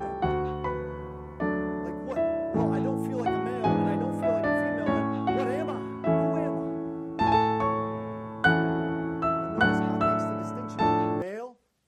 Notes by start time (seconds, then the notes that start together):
Already playing: C#2 G3 A3 E4 G4 A4 C#5 G5 A5 C#6
0.22 D2 F#4 F#5
0.64 B4 B5
1.40 F#3 A3 D4 D5
2.16 E4 E5
2.54 A2 E3 A3 C#4
3.26 F#4 F#5
3.64 G#2 E3 B3 D4 G#4 G#5
4.22 E4 E5
4.44 D4 D5
4.86 A2 C#4 C#5
5.27 F#4 F#5
6.04 E3 A3 C#4 E4 E5
7.19 A2 A5
7.27 G#5
7.32 A4 A5
7.60 C#5 C#6
8.44 E3 A3 C#4 F#5 F#6
9.22 E5 E6
9.58 A2 F#5 F#6
9.62 F#3 A3 D4
10.01 E5 E6
10.79 A2 F3 A3 D4 A4 A5